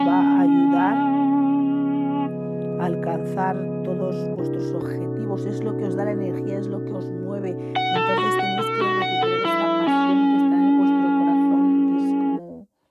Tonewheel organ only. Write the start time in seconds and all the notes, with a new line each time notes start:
Already playing: C#3 F3 B3 G#4 D#5
4.38 C3 D4 E4 G4 A#4
4.81 B2 C#4 D#4 F#4 A4
9.42 F3 G3 D4 A4 B4
9.85 F#3 C#4 E4 G#4 A#4